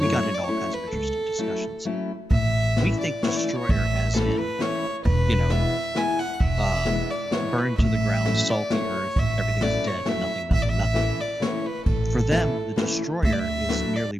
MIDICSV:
0, 0, Header, 1, 5, 480
1, 0, Start_track
1, 0, Key_signature, 3, "major"
1, 0, Tempo, 456621
1, 988, Time_signature, 3, 2, 24, 8
1, 9158, Tempo, 452148
1, 14890, End_track
2, 0, Start_track
2, 0, Title_t, "Violin"
2, 0, Program_c, 0, 40
2, 9, Note_on_c, 0, 73, 105
2, 358, Note_on_c, 0, 74, 75
2, 374, Note_off_c, 0, 73, 0
2, 467, Note_on_c, 0, 73, 87
2, 482, Note_off_c, 0, 74, 0
2, 772, Note_on_c, 0, 71, 75
2, 788, Note_off_c, 0, 73, 0
2, 920, Note_on_c, 0, 69, 88
2, 936, Note_off_c, 0, 71, 0
2, 1917, Note_off_c, 0, 69, 0
2, 2432, Note_on_c, 0, 76, 105
2, 3138, Note_off_c, 0, 76, 0
2, 3158, Note_on_c, 0, 74, 69
2, 3390, Note_on_c, 0, 73, 84
2, 3406, Note_off_c, 0, 74, 0
2, 3537, Note_on_c, 0, 74, 68
2, 3553, Note_off_c, 0, 73, 0
2, 3740, Note_on_c, 0, 73, 88
2, 3756, Note_off_c, 0, 74, 0
2, 3889, Note_on_c, 0, 76, 101
2, 3905, Note_off_c, 0, 73, 0
2, 4348, Note_on_c, 0, 69, 84
2, 4364, Note_off_c, 0, 76, 0
2, 4612, Note_on_c, 0, 71, 90
2, 4628, Note_off_c, 0, 69, 0
2, 4850, Note_on_c, 0, 73, 95
2, 4865, Note_off_c, 0, 71, 0
2, 5208, Note_off_c, 0, 73, 0
2, 5312, Note_on_c, 0, 71, 100
2, 5785, Note_on_c, 0, 76, 100
2, 5801, Note_off_c, 0, 71, 0
2, 6269, Note_on_c, 0, 80, 97
2, 6285, Note_off_c, 0, 76, 0
2, 6509, Note_on_c, 0, 78, 90
2, 6525, Note_off_c, 0, 80, 0
2, 6656, Note_off_c, 0, 78, 0
2, 6656, Note_on_c, 0, 78, 67
2, 6726, Note_on_c, 0, 76, 110
2, 6741, Note_off_c, 0, 78, 0
2, 7468, Note_on_c, 0, 74, 85
2, 7484, Note_off_c, 0, 76, 0
2, 7704, Note_on_c, 0, 73, 84
2, 7719, Note_off_c, 0, 74, 0
2, 7972, Note_on_c, 0, 71, 74
2, 7988, Note_off_c, 0, 73, 0
2, 8182, Note_off_c, 0, 71, 0
2, 8189, Note_on_c, 0, 76, 104
2, 8937, Note_on_c, 0, 74, 84
2, 8952, Note_off_c, 0, 76, 0
2, 9168, Note_on_c, 0, 73, 90
2, 9184, Note_off_c, 0, 74, 0
2, 9664, Note_on_c, 0, 76, 93
2, 9680, Note_off_c, 0, 73, 0
2, 10125, Note_on_c, 0, 74, 93
2, 10141, Note_off_c, 0, 76, 0
2, 10386, Note_on_c, 0, 73, 78
2, 10402, Note_off_c, 0, 74, 0
2, 10615, Note_on_c, 0, 76, 83
2, 10631, Note_off_c, 0, 73, 0
2, 10967, Note_off_c, 0, 76, 0
2, 11085, Note_on_c, 0, 76, 114
2, 11186, Note_on_c, 0, 74, 78
2, 11202, Note_off_c, 0, 76, 0
2, 11257, Note_on_c, 0, 76, 101
2, 11273, Note_off_c, 0, 74, 0
2, 11807, Note_on_c, 0, 74, 81
2, 11822, Note_off_c, 0, 76, 0
2, 12039, Note_on_c, 0, 73, 69
2, 12055, Note_off_c, 0, 74, 0
2, 12290, Note_on_c, 0, 71, 77
2, 12306, Note_off_c, 0, 73, 0
2, 12506, Note_off_c, 0, 71, 0
2, 12514, Note_on_c, 0, 69, 75
2, 13691, Note_off_c, 0, 69, 0
2, 13973, Note_on_c, 0, 76, 92
2, 14057, Note_on_c, 0, 74, 81
2, 14073, Note_off_c, 0, 76, 0
2, 14126, Note_on_c, 0, 76, 101
2, 14142, Note_off_c, 0, 74, 0
2, 14722, Note_on_c, 0, 74, 83
2, 14738, Note_off_c, 0, 76, 0
2, 14890, Note_off_c, 0, 74, 0
2, 14890, End_track
3, 0, Start_track
3, 0, Title_t, "Steel-string acoustic guitar"
3, 0, Program_c, 1, 25
3, 28, Note_on_c, 1, 54, 45
3, 35, Note_on_c, 1, 57, 52
3, 38, Note_on_c, 1, 61, 47
3, 42, Note_on_c, 1, 64, 57
3, 286, Note_off_c, 1, 54, 0
3, 289, Note_off_c, 1, 61, 0
3, 290, Note_off_c, 1, 57, 0
3, 293, Note_off_c, 1, 64, 0
3, 499, Note_on_c, 1, 54, 40
3, 506, Note_on_c, 1, 61, 41
3, 507, Note_on_c, 1, 57, 38
3, 511, Note_on_c, 1, 64, 53
3, 761, Note_off_c, 1, 54, 0
3, 763, Note_off_c, 1, 57, 0
3, 764, Note_off_c, 1, 61, 0
3, 766, Note_off_c, 1, 64, 0
3, 1456, Note_on_c, 1, 54, 48
3, 1458, Note_on_c, 1, 57, 43
3, 1464, Note_on_c, 1, 61, 46
3, 1471, Note_on_c, 1, 64, 51
3, 1720, Note_off_c, 1, 54, 0
3, 1722, Note_off_c, 1, 64, 0
3, 1723, Note_off_c, 1, 57, 0
3, 1723, Note_off_c, 1, 61, 0
3, 1946, Note_on_c, 1, 54, 46
3, 1953, Note_on_c, 1, 57, 42
3, 1959, Note_on_c, 1, 64, 54
3, 1960, Note_on_c, 1, 61, 45
3, 2212, Note_off_c, 1, 54, 0
3, 2214, Note_off_c, 1, 57, 0
3, 2214, Note_off_c, 1, 61, 0
3, 2218, Note_off_c, 1, 64, 0
3, 2917, Note_on_c, 1, 52, 54
3, 2926, Note_on_c, 1, 61, 53
3, 2927, Note_on_c, 1, 57, 49
3, 2931, Note_on_c, 1, 64, 63
3, 3181, Note_off_c, 1, 52, 0
3, 3183, Note_off_c, 1, 57, 0
3, 3185, Note_off_c, 1, 61, 0
3, 3187, Note_off_c, 1, 64, 0
3, 3398, Note_on_c, 1, 52, 55
3, 3401, Note_on_c, 1, 57, 44
3, 3412, Note_on_c, 1, 61, 37
3, 3416, Note_on_c, 1, 64, 51
3, 3661, Note_off_c, 1, 52, 0
3, 3665, Note_off_c, 1, 57, 0
3, 3666, Note_off_c, 1, 61, 0
3, 3670, Note_off_c, 1, 64, 0
3, 4358, Note_on_c, 1, 52, 53
3, 4362, Note_on_c, 1, 57, 42
3, 4364, Note_on_c, 1, 61, 51
3, 4372, Note_on_c, 1, 64, 65
3, 4617, Note_off_c, 1, 57, 0
3, 4619, Note_off_c, 1, 52, 0
3, 4621, Note_off_c, 1, 61, 0
3, 4624, Note_off_c, 1, 64, 0
3, 4821, Note_on_c, 1, 52, 45
3, 4827, Note_on_c, 1, 57, 43
3, 4836, Note_on_c, 1, 61, 39
3, 4836, Note_on_c, 1, 64, 64
3, 5085, Note_off_c, 1, 52, 0
3, 5090, Note_off_c, 1, 57, 0
3, 5091, Note_off_c, 1, 61, 0
3, 5092, Note_off_c, 1, 64, 0
3, 5778, Note_on_c, 1, 52, 59
3, 5785, Note_on_c, 1, 56, 43
3, 5785, Note_on_c, 1, 59, 51
3, 5792, Note_on_c, 1, 64, 54
3, 6036, Note_off_c, 1, 52, 0
3, 6036, Note_off_c, 1, 56, 0
3, 6039, Note_off_c, 1, 59, 0
3, 6040, Note_off_c, 1, 64, 0
3, 6249, Note_on_c, 1, 52, 40
3, 6255, Note_on_c, 1, 59, 45
3, 6257, Note_on_c, 1, 56, 34
3, 6261, Note_on_c, 1, 64, 55
3, 6509, Note_off_c, 1, 52, 0
3, 6511, Note_off_c, 1, 56, 0
3, 6512, Note_off_c, 1, 59, 0
3, 6515, Note_off_c, 1, 64, 0
3, 7207, Note_on_c, 1, 52, 43
3, 7211, Note_on_c, 1, 56, 49
3, 7219, Note_on_c, 1, 59, 41
3, 7219, Note_on_c, 1, 64, 61
3, 7469, Note_off_c, 1, 52, 0
3, 7472, Note_off_c, 1, 56, 0
3, 7473, Note_off_c, 1, 59, 0
3, 7476, Note_off_c, 1, 64, 0
3, 7683, Note_on_c, 1, 52, 50
3, 7692, Note_on_c, 1, 59, 34
3, 7694, Note_on_c, 1, 56, 37
3, 7698, Note_on_c, 1, 64, 48
3, 7954, Note_off_c, 1, 52, 0
3, 7955, Note_off_c, 1, 56, 0
3, 7958, Note_off_c, 1, 59, 0
3, 7961, Note_off_c, 1, 64, 0
3, 8671, Note_on_c, 1, 54, 55
3, 8681, Note_on_c, 1, 61, 54
3, 8684, Note_on_c, 1, 57, 41
3, 8685, Note_on_c, 1, 64, 60
3, 8934, Note_off_c, 1, 54, 0
3, 8936, Note_off_c, 1, 57, 0
3, 8938, Note_off_c, 1, 61, 0
3, 8940, Note_off_c, 1, 64, 0
3, 9152, Note_on_c, 1, 54, 48
3, 9162, Note_on_c, 1, 57, 43
3, 9163, Note_on_c, 1, 64, 57
3, 9169, Note_on_c, 1, 61, 35
3, 9414, Note_off_c, 1, 54, 0
3, 9415, Note_off_c, 1, 57, 0
3, 9415, Note_off_c, 1, 61, 0
3, 9417, Note_off_c, 1, 64, 0
3, 10115, Note_on_c, 1, 54, 54
3, 10121, Note_on_c, 1, 57, 49
3, 10131, Note_on_c, 1, 64, 64
3, 10132, Note_on_c, 1, 61, 40
3, 10372, Note_off_c, 1, 54, 0
3, 10373, Note_off_c, 1, 57, 0
3, 10374, Note_off_c, 1, 61, 0
3, 10379, Note_off_c, 1, 64, 0
3, 10581, Note_on_c, 1, 54, 50
3, 10585, Note_on_c, 1, 57, 45
3, 10592, Note_on_c, 1, 61, 42
3, 10594, Note_on_c, 1, 64, 53
3, 10840, Note_off_c, 1, 54, 0
3, 10843, Note_off_c, 1, 57, 0
3, 10844, Note_off_c, 1, 61, 0
3, 10847, Note_off_c, 1, 64, 0
3, 11522, Note_on_c, 1, 52, 59
3, 11528, Note_on_c, 1, 57, 53
3, 11538, Note_on_c, 1, 61, 47
3, 11541, Note_on_c, 1, 64, 68
3, 11788, Note_off_c, 1, 57, 0
3, 11789, Note_off_c, 1, 52, 0
3, 11790, Note_off_c, 1, 61, 0
3, 11796, Note_off_c, 1, 64, 0
3, 12011, Note_on_c, 1, 52, 44
3, 12020, Note_on_c, 1, 61, 38
3, 12023, Note_on_c, 1, 57, 33
3, 12027, Note_on_c, 1, 64, 49
3, 12274, Note_off_c, 1, 52, 0
3, 12275, Note_off_c, 1, 57, 0
3, 12277, Note_off_c, 1, 61, 0
3, 12281, Note_off_c, 1, 64, 0
3, 12978, Note_on_c, 1, 52, 57
3, 12984, Note_on_c, 1, 57, 44
3, 12993, Note_on_c, 1, 61, 39
3, 12994, Note_on_c, 1, 64, 59
3, 13238, Note_off_c, 1, 52, 0
3, 13242, Note_off_c, 1, 57, 0
3, 13242, Note_off_c, 1, 61, 0
3, 13246, Note_off_c, 1, 64, 0
3, 13456, Note_on_c, 1, 52, 52
3, 13465, Note_on_c, 1, 57, 42
3, 13467, Note_on_c, 1, 61, 40
3, 13473, Note_on_c, 1, 64, 42
3, 13723, Note_off_c, 1, 52, 0
3, 13725, Note_off_c, 1, 57, 0
3, 13728, Note_off_c, 1, 61, 0
3, 13728, Note_off_c, 1, 64, 0
3, 14440, Note_on_c, 1, 54, 53
3, 14445, Note_on_c, 1, 57, 40
3, 14451, Note_on_c, 1, 62, 57
3, 14458, Note_on_c, 1, 64, 50
3, 14696, Note_off_c, 1, 54, 0
3, 14699, Note_off_c, 1, 57, 0
3, 14703, Note_off_c, 1, 62, 0
3, 14704, Note_off_c, 1, 64, 0
3, 14890, End_track
4, 0, Start_track
4, 0, Title_t, "Upright bass"
4, 0, Program_c, 2, 32
4, 0, Note_on_c, 2, 42, 89
4, 178, Note_off_c, 2, 42, 0
4, 974, Note_on_c, 2, 37, 82
4, 1145, Note_off_c, 2, 37, 0
4, 2424, Note_on_c, 2, 33, 99
4, 3059, Note_off_c, 2, 33, 0
4, 3882, Note_on_c, 2, 33, 96
4, 4504, Note_off_c, 2, 33, 0
4, 5310, Note_on_c, 2, 28, 115
4, 5925, Note_off_c, 2, 28, 0
4, 6731, Note_on_c, 2, 28, 88
4, 7359, Note_off_c, 2, 28, 0
4, 8182, Note_on_c, 2, 33, 101
4, 8814, Note_off_c, 2, 33, 0
4, 9639, Note_on_c, 2, 33, 85
4, 10259, Note_off_c, 2, 33, 0
4, 11065, Note_on_c, 2, 33, 108
4, 11685, Note_off_c, 2, 33, 0
4, 12502, Note_on_c, 2, 33, 98
4, 13129, Note_off_c, 2, 33, 0
4, 13952, Note_on_c, 2, 38, 86
4, 14579, Note_off_c, 2, 38, 0
4, 14890, End_track
5, 0, Start_track
5, 0, Title_t, "Drums"
5, 2420, Note_on_c, 9, 51, 51
5, 2426, Note_on_c, 9, 36, 91
5, 2525, Note_off_c, 9, 51, 0
5, 2531, Note_off_c, 9, 36, 0
5, 2908, Note_on_c, 9, 38, 52
5, 2908, Note_on_c, 9, 51, 42
5, 3013, Note_off_c, 9, 38, 0
5, 3013, Note_off_c, 9, 51, 0
5, 3394, Note_on_c, 9, 38, 60
5, 3394, Note_on_c, 9, 51, 47
5, 3499, Note_off_c, 9, 38, 0
5, 3499, Note_off_c, 9, 51, 0
5, 3876, Note_on_c, 9, 51, 58
5, 3881, Note_on_c, 9, 36, 85
5, 3981, Note_off_c, 9, 51, 0
5, 3986, Note_off_c, 9, 36, 0
5, 4136, Note_on_c, 9, 51, 36
5, 4241, Note_off_c, 9, 51, 0
5, 4368, Note_on_c, 9, 38, 65
5, 4368, Note_on_c, 9, 51, 35
5, 4474, Note_off_c, 9, 38, 0
5, 4474, Note_off_c, 9, 51, 0
5, 4839, Note_on_c, 9, 38, 57
5, 4839, Note_on_c, 9, 51, 45
5, 4944, Note_off_c, 9, 38, 0
5, 4944, Note_off_c, 9, 51, 0
5, 5309, Note_on_c, 9, 51, 52
5, 5313, Note_on_c, 9, 36, 75
5, 5414, Note_off_c, 9, 51, 0
5, 5418, Note_off_c, 9, 36, 0
5, 5783, Note_on_c, 9, 38, 50
5, 5783, Note_on_c, 9, 51, 44
5, 5888, Note_off_c, 9, 38, 0
5, 5888, Note_off_c, 9, 51, 0
5, 6262, Note_on_c, 9, 38, 52
5, 6262, Note_on_c, 9, 51, 43
5, 6367, Note_off_c, 9, 38, 0
5, 6367, Note_off_c, 9, 51, 0
5, 6733, Note_on_c, 9, 36, 83
5, 6733, Note_on_c, 9, 51, 48
5, 6838, Note_off_c, 9, 36, 0
5, 6838, Note_off_c, 9, 51, 0
5, 6984, Note_on_c, 9, 51, 39
5, 7089, Note_off_c, 9, 51, 0
5, 7205, Note_on_c, 9, 38, 50
5, 7205, Note_on_c, 9, 51, 44
5, 7310, Note_off_c, 9, 38, 0
5, 7310, Note_off_c, 9, 51, 0
5, 7694, Note_on_c, 9, 38, 58
5, 7694, Note_on_c, 9, 51, 49
5, 7799, Note_off_c, 9, 38, 0
5, 7799, Note_off_c, 9, 51, 0
5, 8177, Note_on_c, 9, 51, 45
5, 8184, Note_on_c, 9, 36, 83
5, 8283, Note_off_c, 9, 51, 0
5, 8289, Note_off_c, 9, 36, 0
5, 8674, Note_on_c, 9, 38, 58
5, 8674, Note_on_c, 9, 51, 48
5, 8779, Note_off_c, 9, 38, 0
5, 8779, Note_off_c, 9, 51, 0
5, 9150, Note_on_c, 9, 38, 62
5, 9150, Note_on_c, 9, 51, 39
5, 9256, Note_off_c, 9, 38, 0
5, 9256, Note_off_c, 9, 51, 0
5, 9634, Note_on_c, 9, 51, 47
5, 9636, Note_on_c, 9, 36, 81
5, 9740, Note_off_c, 9, 51, 0
5, 9742, Note_off_c, 9, 36, 0
5, 9890, Note_on_c, 9, 51, 32
5, 9996, Note_off_c, 9, 51, 0
5, 10108, Note_on_c, 9, 38, 59
5, 10108, Note_on_c, 9, 51, 39
5, 10214, Note_off_c, 9, 38, 0
5, 10214, Note_off_c, 9, 51, 0
5, 10588, Note_on_c, 9, 38, 59
5, 10588, Note_on_c, 9, 51, 45
5, 10694, Note_off_c, 9, 38, 0
5, 10694, Note_off_c, 9, 51, 0
5, 11062, Note_on_c, 9, 51, 46
5, 11065, Note_on_c, 9, 36, 86
5, 11168, Note_off_c, 9, 51, 0
5, 11171, Note_off_c, 9, 36, 0
5, 11543, Note_on_c, 9, 38, 66
5, 11543, Note_on_c, 9, 51, 45
5, 11649, Note_off_c, 9, 38, 0
5, 11649, Note_off_c, 9, 51, 0
5, 12034, Note_on_c, 9, 38, 70
5, 12034, Note_on_c, 9, 51, 53
5, 12140, Note_off_c, 9, 38, 0
5, 12140, Note_off_c, 9, 51, 0
5, 12500, Note_on_c, 9, 51, 55
5, 12503, Note_on_c, 9, 36, 79
5, 12606, Note_off_c, 9, 51, 0
5, 12609, Note_off_c, 9, 36, 0
5, 12768, Note_on_c, 9, 51, 31
5, 12874, Note_off_c, 9, 51, 0
5, 12981, Note_on_c, 9, 38, 55
5, 12981, Note_on_c, 9, 51, 36
5, 13087, Note_off_c, 9, 38, 0
5, 13087, Note_off_c, 9, 51, 0
5, 13471, Note_on_c, 9, 38, 59
5, 13471, Note_on_c, 9, 51, 46
5, 13577, Note_off_c, 9, 38, 0
5, 13577, Note_off_c, 9, 51, 0
5, 13945, Note_on_c, 9, 51, 46
5, 13954, Note_on_c, 9, 36, 73
5, 14052, Note_off_c, 9, 51, 0
5, 14060, Note_off_c, 9, 36, 0
5, 14442, Note_on_c, 9, 38, 61
5, 14442, Note_on_c, 9, 51, 36
5, 14548, Note_off_c, 9, 38, 0
5, 14548, Note_off_c, 9, 51, 0
5, 14890, End_track
0, 0, End_of_file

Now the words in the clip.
we got into all kinds of interesting discussions. We think Destroyer as in, you know, um, burn to the ground, salt the earth, everything's dead, nothing, nothing, nothing. For them, the Destroyer is merely